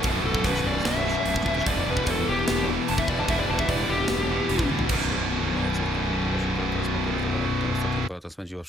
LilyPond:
<<
  \new Staff \with { instrumentName = "Lead electric guitar" } { \time 4/4 \key e \minor \tempo 4 = 148 r8 a'8 b'8 d''8 e''2 | d''8 b'8 a'8 g'4 r8 a''16 e''16 d''16 a''16 | e''16 d''16 a''16 e''16 d''8 g'2 r8 | r1 |
r1 | }
  \new Staff \with { instrumentName = "Distorted electric guitar" } { \clef bass \time 4/4 \key e \minor <b,, fis, b,>2.~ <b,, fis, b,>8 <b,, fis, b,>8 | <e, b, e>2.~ <e, b, e>8 <e, b, e>8 | <e, b, e>2.~ <e, b, e>8 <e, b, e>8 | <b,, fis, b,>1~ |
<b,, fis, b,>1 | }
  \new Staff \with { instrumentName = "Distorted electric guitar" } { \clef bass \time 4/4 \key e \minor <b,, fis, b,>2~ <b,, fis, b,>8 <b,, fis, b,>8 <b,, fis, b,>4 | <e, b, e>2~ <e, b, e>8 <e, b, e>8 <e, b, e>4 | <e, b, e>2~ <e, b, e>8 <e, b, e>8 <e, b, e>4 | <b,, fis, b,>1~ |
<b,, fis, b,>1 | }
  \new Staff \with { instrumentName = "Fingered electric bass" } { \clef bass \time 4/4 \key e \minor b,,,8 b,,,8 b,,,8 b,,,8 b,,,4 b,,,8 dis,,8 | e,,8 e,,8 e,,8 e,,8 e,,4 e,,8 e,,8 | e,,8 e,,8 e,,8 e,,8 e,,4 e,,8 a,,8 | b,,,1~ |
b,,,1 | }
  \new DrumStaff \with { instrumentName = "Drums" } \drummode { \time 4/4 <hho bd>8. bd16 <hho bd>4 <hho sn>4 hho16 bd16 bd8 | <hho bd>8. bd16 <hho bd>4 <hho sn>4 hho16 bd16 bd8 | <hho bd>8. bd16 <hho bd>4 <hho sn>4 hho16 bd16 tommh16 tomfh16 | <cymc bd>4 r4 r4 r4 |
r4 r4 r4 r4 | }
>>